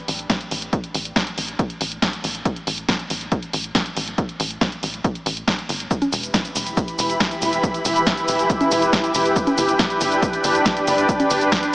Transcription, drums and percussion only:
0.08 open hi-hat
0.19 closed hi-hat
0.30 kick, snare, closed hi-hat
0.41 closed hi-hat
0.51 open hi-hat
0.62 closed hi-hat
0.73 kick, closed hi-hat
0.84 closed hi-hat
0.94 open hi-hat
1.05 closed hi-hat
1.16 kick, snare, closed hi-hat
1.27 closed hi-hat
1.38 open hi-hat
1.48 closed hi-hat
1.59 kick, closed hi-hat
1.70 closed hi-hat
1.81 open hi-hat
1.92 closed hi-hat
2.02 kick, snare, closed hi-hat
2.13 closed hi-hat
2.24 open hi-hat
2.35 closed hi-hat
2.45 kick, closed hi-hat
2.56 closed hi-hat
2.67 open hi-hat
2.78 closed hi-hat
2.89 kick, snare, closed hi-hat
2.99 closed hi-hat
3.10 open hi-hat
3.21 closed hi-hat
3.32 kick, closed hi-hat
3.42 closed hi-hat
3.53 open hi-hat
3.64 closed hi-hat
3.75 kick, snare, closed hi-hat
3.86 closed hi-hat
3.97 open hi-hat
4.08 closed hi-hat
4.18 kick, closed hi-hat
4.29 closed hi-hat
4.40 open hi-hat
4.51 closed hi-hat
4.61 kick, snare, closed hi-hat
4.72 closed hi-hat
4.83 open hi-hat
4.94 closed hi-hat
5.04 kick, closed hi-hat
5.15 closed hi-hat
5.26 open hi-hat
5.37 closed hi-hat
5.48 kick, snare, closed hi-hat
5.59 closed hi-hat
5.69 open hi-hat
5.80 closed hi-hat
5.91 kick, closed hi-hat, shaker
6.02 closed hi-hat, high conga, shaker
6.13 open hi-hat, shaker
6.23 closed hi-hat, shaker
6.34 kick, snare, closed hi-hat, shaker
6.45 closed hi-hat, shaker
6.56 open hi-hat, shaker
6.66 closed hi-hat, shaker
6.77 kick, closed hi-hat, shaker
6.88 closed hi-hat, shaker
6.99 open hi-hat, shaker
7.10 closed hi-hat, shaker
7.20 kick, snare, closed hi-hat, shaker
7.31 closed hi-hat, shaker
7.42 open hi-hat, shaker
7.53 closed hi-hat, shaker
7.63 kick, closed hi-hat, shaker
7.74 closed hi-hat, shaker
7.85 open hi-hat, shaker
7.96 closed hi-hat, shaker
8.07 kick, snare, closed hi-hat, shaker
8.17 closed hi-hat, shaker
8.28 open hi-hat, shaker
8.39 closed hi-hat, shaker
8.50 kick, closed hi-hat, shaker
8.61 closed hi-hat, high conga, shaker
8.71 open hi-hat, shaker
8.82 closed hi-hat, shaker
8.93 kick, snare, closed hi-hat, shaker
9.04 closed hi-hat, shaker
9.15 open hi-hat, shaker
9.25 closed hi-hat, shaker
9.36 kick, closed hi-hat, shaker
9.47 closed hi-hat, high conga, shaker
9.58 open hi-hat, shaker
9.69 closed hi-hat, shaker
9.79 kick, snare, closed hi-hat, shaker
9.90 closed hi-hat, shaker
10.01 open hi-hat, shaker
10.12 closed hi-hat, shaker
10.22 kick, closed hi-hat, shaker
10.33 closed hi-hat, shaker
10.44 open hi-hat, shaker
10.55 closed hi-hat, shaker
10.66 kick, snare, closed hi-hat, shaker
10.77 closed hi-hat, shaker
10.87 open hi-hat, shaker
10.98 closed hi-hat, shaker
11.09 kick, closed hi-hat, shaker
11.20 closed hi-hat, high conga, shaker
11.30 open hi-hat, shaker
11.41 closed hi-hat, shaker
11.52 kick, snare, closed hi-hat, shaker
11.63 closed hi-hat, shaker

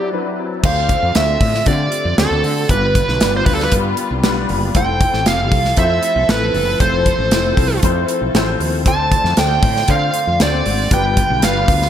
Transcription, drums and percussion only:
0.64 kick, crash
0.89 kick, closed hi-hat
1.15 snare, closed hi-hat
1.41 kick, open hi-hat
1.54 snare
1.66 kick, closed hi-hat
1.92 closed hi-hat
2.18 snare, closed hi-hat
2.44 open hi-hat
2.69 kick, closed hi-hat
2.95 kick, closed hi-hat
3.08 snare
3.21 snare, closed hi-hat
3.46 kick, open hi-hat
3.60 snare
3.72 kick, closed hi-hat
3.97 closed hi-hat
4.24 snare, closed hi-hat
4.49 open hi-hat
4.75 kick, closed hi-hat
5.01 kick, closed hi-hat
5.14 snare
5.26 snare, closed hi-hat
5.52 kick, open hi-hat
5.65 snare
5.77 kick, closed hi-hat
6.03 closed hi-hat
6.29 snare, closed hi-hat
6.54 open hi-hat
6.80 kick, closed hi-hat
7.06 kick, closed hi-hat
7.31 snare, closed hi-hat
7.57 kick, open hi-hat
7.83 kick, closed hi-hat
8.08 closed hi-hat
8.35 snare, closed hi-hat
8.60 open hi-hat
8.86 kick, closed hi-hat
9.12 kick, closed hi-hat
9.25 snare
9.37 snare, closed hi-hat
9.63 kick, open hi-hat
9.76 snare
9.88 kick, closed hi-hat
10.14 closed hi-hat
10.40 snare, closed hi-hat
10.66 open hi-hat
10.91 kick, closed hi-hat
11.17 kick, closed hi-hat
11.42 snare, closed hi-hat
11.68 kick, open hi-hat
11.82 snare

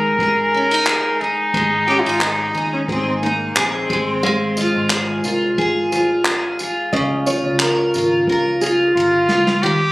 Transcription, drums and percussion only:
0.19 kick
0.87 clap
1.54 kick
2.21 clap
2.88 kick
3.56 clap
3.90 kick
4.57 tambourine
4.90 clap
5.24 tambourine
5.58 kick
5.92 tambourine
6.25 clap
6.59 tambourine
6.93 kick
7.26 tambourine
7.60 clap
7.94 tambourine
8.27 kick
8.61 tambourine
9.29 snare
9.47 snare

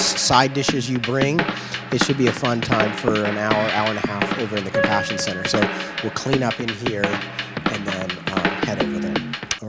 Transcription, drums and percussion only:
0.16 closed hi-hat
0.33 closed hi-hat
0.68 kick, closed hi-hat
0.95 kick
1.04 closed hi-hat
1.21 closed hi-hat
1.39 snare, closed hi-hat
1.48 snare
1.57 closed hi-hat
1.74 closed hi-hat
1.92 kick
2.01 snare
2.09 kick, closed hi-hat
2.27 snare, closed hi-hat
2.37 kick
2.45 closed hi-hat
2.62 kick, closed hi-hat
2.72 snare
2.80 snare, closed hi-hat
2.98 closed hi-hat
3.15 closed hi-hat
3.25 snare
3.51 kick, closed hi-hat, crash
3.69 closed hi-hat
3.71 closed hi-hat
3.73 closed hi-hat
3.76 kick, closed hi-hat
3.78 closed hi-hat
3.80 closed hi-hat
3.82 closed hi-hat
3.84 closed hi-hat
3.86 closed hi-hat
4.22 snare, closed hi-hat
4.31 snare
4.39 closed hi-hat
4.57 closed hi-hat
4.74 kick
4.84 snare
4.92 kick, closed hi-hat
5.10 closed hi-hat
5.19 kick
5.27 closed hi-hat
5.45 kick, closed hi-hat
5.54 snare
5.62 snare, closed hi-hat
5.80 closed hi-hat
5.98 closed hi-hat
6.33 kick, closed hi-hat
6.51 closed hi-hat
6.60 kick
6.68 closed hi-hat
6.86 closed hi-hat
7.04 snare, closed hi-hat
7.13 snare
7.21 closed hi-hat
7.39 closed hi-hat
7.57 kick
7.66 snare
7.74 kick, closed hi-hat
7.88 snare
7.92 closed hi-hat
8.01 kick
8.10 closed hi-hat
8.27 kick, closed hi-hat
8.37 snare
8.45 snare, closed hi-hat
8.63 closed hi-hat
8.80 closed hi-hat
9.16 kick, closed hi-hat
9.33 closed hi-hat
9.43 kick
9.51 closed hi-hat

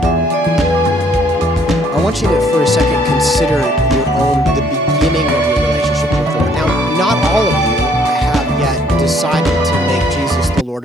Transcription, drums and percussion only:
0.02 kick, closed hi-hat, muted conga
0.30 closed hi-hat, muted conga
0.44 closed hi-hat, high conga
0.58 kick, snare, clap, muted conga, high conga
0.85 closed hi-hat, low conga
1.00 closed hi-hat
1.13 kick, closed hi-hat
1.29 closed hi-hat
1.41 closed hi-hat
1.56 kick, closed hi-hat
1.68 kick, snare, clap, muted conga, high conga
1.84 closed hi-hat
1.97 snare, open hi-hat, muted conga, low conga
2.11 closed hi-hat
2.24 kick, closed hi-hat, muted conga
2.39 closed hi-hat
2.52 closed hi-hat, muted conga
2.67 closed hi-hat, high conga
2.80 kick, snare, clap, muted conga, high conga
2.95 closed hi-hat
3.07 closed hi-hat, low conga
3.22 closed hi-hat
3.34 kick, closed hi-hat
3.62 closed hi-hat, muted conga
3.78 kick, closed hi-hat
3.91 kick, snare, clap, high conga
4.05 closed hi-hat
4.17 open hi-hat, muted conga, low conga
4.33 closed hi-hat
4.46 kick, closed hi-hat, muted conga, low conga
4.74 closed hi-hat
4.88 closed hi-hat, high conga
5.01 kick, snare, clap, high conga
5.16 closed hi-hat
5.28 closed hi-hat, muted conga, low conga
5.43 closed hi-hat
5.56 kick, closed hi-hat
5.72 closed hi-hat
5.83 closed hi-hat, muted conga
5.99 closed hi-hat
6.10 kick, snare, high conga
6.27 high tom
6.39 mid tom, low conga
6.54 floor tom
6.67 kick, splash, muted conga
6.95 closed hi-hat, muted conga
7.09 closed hi-hat, high conga
7.22 kick, snare, clap, high conga
7.38 closed hi-hat
7.50 closed hi-hat, low conga
7.66 closed hi-hat
7.78 kick, closed hi-hat, muted conga
8.05 closed hi-hat
8.21 kick, closed hi-hat
8.33 kick, snare, clap, high conga
8.48 closed hi-hat
8.62 open hi-hat, muted conga, low conga
8.77 closed hi-hat
8.89 kick, closed hi-hat, muted conga
9.17 closed hi-hat
9.31 closed hi-hat, high conga
9.45 kick, snare, clap, muted conga, high conga
9.73 closed hi-hat, muted conga, low conga
9.88 closed hi-hat
10.00 kick, closed hi-hat
10.17 closed hi-hat
10.28 closed hi-hat
10.44 kick, closed hi-hat
10.57 kick, snare, clap, muted conga, high conga

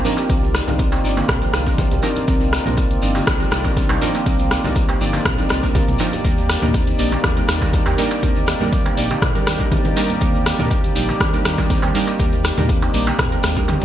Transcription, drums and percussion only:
0.04 low conga, shekere
0.17 closed hi-hat, darbuka tek, shekere
0.30 kick, closed hi-hat, high conga, shekere
0.44 shekere
0.55 cross-stick, shekere
0.67 high conga, low conga, shekere
0.79 kick, closed hi-hat, shekere
0.92 closed hi-hat, darbuka ka, darbuka tek, shekere
1.05 shekere
1.17 closed hi-hat, high conga, darbuka tek, shekere
1.28 kick, cross-stick, closed hi-hat, mid tom, low conga, shekere
1.42 closed hi-hat, shekere
1.54 cross-stick, shekere
1.66 kick, closed hi-hat, shekere
1.78 kick, closed hi-hat, high conga, shekere
1.91 closed hi-hat, low conga, shekere
2.03 darbuka tek, shekere
2.16 closed hi-hat, low conga, shekere
2.28 kick, closed hi-hat, high conga, shekere
2.40 shekere
2.53 cross-stick, shekere
2.66 mid tom, high conga, low conga, shekere
2.77 kick, closed hi-hat, shekere
2.91 closed hi-hat, shekere
3.02 shekere
3.15 closed hi-hat, darbuka tek, high conga, shekere
3.27 kick, cross-stick, closed hi-hat, high conga, shekere
3.40 closed hi-hat, shekere
3.51 cross-stick, shekere
3.64 kick, closed hi-hat, darbuka ka, high conga, shekere
3.77 kick, closed hi-hat, shekere
3.89 closed hi-hat, darbuka ka, darbuka tek, shekere
4.02 low conga, shekere
4.15 closed hi-hat, darbuka tek, shekere
4.26 kick, closed hi-hat, high conga, shekere
4.39 closed hi-hat, shekere
4.51 cross-stick, shekere
4.64 high conga, low conga, shekere
4.76 kick, closed hi-hat, shekere
4.89 closed hi-hat, darbuka ka, darbuka tek, shekere
5.01 shekere
5.13 closed hi-hat, darbuka tek, high conga, shekere
5.25 kick, cross-stick, closed hi-hat, mid tom, low conga, shekere
5.38 closed hi-hat, shekere
5.49 cross-stick, shekere
5.63 kick, closed hi-hat, shekere
5.75 kick, closed hi-hat, high conga, shekere
5.87 closed hi-hat, mid tom, low conga, shekere
5.99 darbuka tek, shekere
6.13 closed hi-hat, low conga, shekere
6.25 kick, closed hi-hat, high conga, shekere
6.38 shekere
6.49 cross-stick, open hi-hat, shekere
6.62 mid tom, high conga, low conga, shekere
6.74 kick, closed hi-hat, shekere
6.87 closed hi-hat, shekere
6.99 open hi-hat, shekere
7.12 closed hi-hat, high conga, darbuka tek, shekere
7.24 kick, cross-stick, closed hi-hat, high conga, shekere
7.37 closed hi-hat, shekere
7.48 cross-stick, open hi-hat, shekere
7.62 kick, closed hi-hat, darbuka ka, high conga, shekere
7.73 kick, closed hi-hat, shekere
7.86 closed hi-hat, darbuka ka, darbuka tek, shekere
7.97 open hi-hat, low conga, shekere
8.10 closed hi-hat, darbuka tek, shekere
8.23 kick, closed hi-hat, high conga, shekere
8.36 shekere
8.47 cross-stick, open hi-hat, shekere
8.60 high conga, low conga, shekere
8.73 kick, closed hi-hat, shekere
8.86 closed hi-hat, darbuka ka, darbuka tek, shekere
8.97 open hi-hat, shekere
9.10 closed hi-hat, high conga, darbuka tek, shekere
9.22 kick, cross-stick, closed hi-hat, mid tom, low conga, shekere
9.35 closed hi-hat, shekere
9.47 cross-stick, open hi-hat, shekere
9.60 kick, closed hi-hat, shekere
9.71 kick, closed hi-hat, high conga, shekere
9.84 closed hi-hat, low conga, shekere
9.97 open hi-hat, darbuka tek, shekere
10.10 closed hi-hat, low conga, shekere
10.21 kick, closed hi-hat, high conga, shekere
10.34 shekere
10.46 cross-stick, open hi-hat, shekere
10.59 mid tom, high conga, low conga, shekere
10.71 kick, closed hi-hat, shekere
10.84 closed hi-hat, shekere
10.96 open hi-hat, shekere
11.08 closed hi-hat, high conga, darbuka tek, shekere
11.20 kick, cross-stick, closed hi-hat, high conga, shekere
11.33 closed hi-hat, shekere
11.45 cross-stick, open hi-hat, shekere
11.58 kick, closed hi-hat, darbuka ka, high conga, shekere
11.70 kick, closed hi-hat, shekere
11.82 closed hi-hat, darbuka ka, darbuka tek, shekere
11.94 open hi-hat, low conga, shekere
12.07 closed hi-hat, darbuka tek, shekere
12.19 kick, closed hi-hat, high conga, shekere
12.33 closed hi-hat, shekere
12.44 cross-stick, open hi-hat, shekere
12.57 closed hi-hat, mid tom, high conga, low conga, shekere
12.69 kick, closed hi-hat, shekere
12.82 closed hi-hat, darbuka ka, darbuka tek, shekere
12.94 open hi-hat, shekere
13.07 closed hi-hat, darbuka ka, high conga, darbuka tek, shekere
13.19 kick, cross-stick, closed hi-hat, mid tom, low conga, shekere
13.32 closed hi-hat, shekere
13.43 cross-stick, open hi-hat, high tom, shekere
13.57 kick, closed hi-hat, shekere
13.68 closed hi-hat, mid tom, darbuka tek, high conga, shekere
13.81 shekere

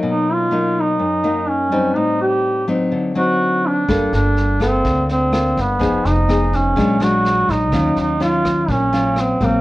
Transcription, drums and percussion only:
3.89 kick, cross-stick, snare
4.13 snare
4.37 snare
4.61 kick, cross-stick, snare
4.85 kick, snare
5.09 snare
5.33 cross-stick, snare
5.57 kick, snare
5.81 kick, snare
6.05 snare
6.29 cross-stick, snare
6.53 kick, snare
6.77 kick, snare
7.01 cross-stick, snare
7.25 snare
7.49 kick, snare
7.72 kick, cross-stick, snare
7.97 snare
8.21 snare
8.45 kick, cross-stick, snare
8.69 kick, snare
8.93 snare
9.16 cross-stick, snare
9.41 kick, snare

